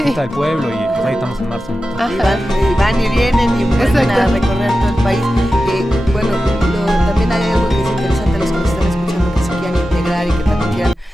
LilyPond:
<<
  \new Staff \with { instrumentName = "Mandolin" } { \time 4/4 \key c \phrygian \tempo 4 = 110 c''8 des''8 e''4. r4 f''8 | g''8 bes''4 c'''8 bes''8. r8. f''8 | g''8 bes''4 c'''8 bes''8. r8. e''8 | f''8 aes''4 bes''8 bes''8 g''4 f''8~ |
f''2. ees''16 f''8 g''16 | }
  \new Staff \with { instrumentName = "Cavaquinho" } { \time 4/4 \key c \phrygian <e' bes' c'' e''>8 r16 <bes' c'' e''>16 <e' bes' c'' e''>16 <bes' c'' e''>8 <bes' c'' e''>16 <e' bes' c'' e''>16 <bes' c'' e''>16 r16 <bes' c'' e''>8 <bes' c'' e''>16 <e' bes' c'' e''>16 <bes' c'' e''>16 | <e' g' c'' e''>8 r16 <g' c'' e''>16 <e' g' c'' e''>16 <g' c'' e''>8 <g' c'' e''>16 <f' bes' des'' f''>16 <bes' des'' f''>16 r16 <bes' des'' f''>8 <bes' des'' f''>16 <f' bes' des'' f''>16 <bes' des'' f''>16 | <g' bes' des'' g''>8 r16 <bes' des'' g''>16 <g' bes' des'' g''>16 <bes' des'' g''>8 <bes' des'' g''>16 <e' bes' c'' e''>16 <bes' c'' e''>16 r16 <bes' c'' e''>8 <bes' c'' e''>16 <e' bes' c'' e''>16 <bes' c'' e''>16 | <ees' aes' c'' f''>8 r16 <aes' c'' f''>16 <ees' aes' c'' f''>16 <aes' c'' f''>8 <aes' c'' f''>16 <e' bes' c'' e''>16 <bes' c'' e''>16 r16 <bes' c'' e''>8 <bes' c'' e''>16 <e' bes' c'' e''>16 <bes' c'' e''>16 |
<ees' aes' c'' f''>8 r16 <aes' c'' f''>16 <ees' aes' c'' f''>16 <aes' c'' f''>8 <aes' c'' f''>16 <ees' aes' c'' f''>16 <aes' c'' f''>16 r16 <aes' c'' f''>8 <aes' c'' f''>16 <ees' aes' c'' f''>16 <aes' c'' f''>16 | }
  \new Staff \with { instrumentName = "Nylon-string guitar" } { \time 4/4 \key c \phrygian << { <g bes e'>8 <g bes e'>8 <g bes e'>8 r16 <g bes e'>8. <g bes e'>16 r16 <g bes e'>8. <g c' e'>16~ | <g c' e'>8 <g c' e'>8. <g c' e'>8 <des' f' c''>8. <des' f' c''>8. <des' f' c''>8 <bes des' g'>16~ | <bes des' g'>8 <bes des' g'>8 r16 <bes des' g'>8 <bes e' g'>8. <bes e' g'>8 r16 <bes e' g'>8 <ees' aes' c''>16~ | <ees' aes' c''>8 <ees' aes' c''>8 r16 <ees' aes' c''>8 <bes e' g'>8. <bes e' g'>8. <bes e' g'>8 <ees' aes' c''>16~ |
<ees' aes' c''>8 <ees' aes' c''>8. <ees' aes' c''>8 <ees' aes' c''>16 <ees' aes' c''>16 r16 <ees' aes' c''>8 r16 <ees' aes' c''>8 <f' aes' des''>16 | } \\ { c4 g,4 c4 g,4 | c4 g,4 bes4 f4 | bes,4 bes,4 c4 g4 | f4 c4 c4 g4 |
f4 c4 f4 c4 | } >> }
  \new Staff \with { instrumentName = "Nylon-string guitar" } { \clef bass \time 4/4 \key c \phrygian r1 | c4 c4 bes,4 bes,4 | bes,4 bes,4 c4 c4 | f4 f4 c4 e4 |
f4 f4 f4 aes,8 bes,8 | }
  \new DrumStaff \with { instrumentName = "Drums" } \drummode { \time 4/4 r4 r4 r4 r4 | <bd cymr ss>8 <cymr ss>16 <bd cymr>16 <bd cymr ss>16 ss16 cymr16 <bd cymr ss>16 <bd cymr>16 ss16 cymr16 <bd cymr ss>16 <bd cymr>16 ss16 cymr16 <bd cymr ss>16 | <bd cymr ss>8 <cymr ss>16 <bd cymr>16 <bd cymr ss>16 ss16 cymr16 <bd cymr ss>16 <bd cymr>16 ss16 cymr16 <bd cymr ss>16 <bd cymr>16 ss16 cymr16 <bd cymr ss>16 | <bd cymr ss>8 <cymr ss>16 <bd cymr>16 <bd cymr ss>16 ss16 cymr16 <bd cymr ss>16 <bd cymr>16 ss16 cymr16 <bd cymr ss>16 <bd cymr>16 ss16 cymr16 <bd cymr ss>16 |
<bd cymr ss>8 <cymr ss>16 <bd cymr>16 <bd cymr ss>16 ss16 cymr16 <bd cymr ss>16 <bd cymr>16 ss16 cymr16 <bd cymr ss>16 <bd cymr>16 ss16 cymr16 <bd cymr ss>16 | }
>>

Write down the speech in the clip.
fiesta del pueblo y pues ahí estamos en marzo. entonces. Y van, y van y vienen y vuelven a recorrer todo el país. Eh, bueno, lo- también hay algo que es interesante, los que nos están escuchando que se quieran integrar y que también quieran,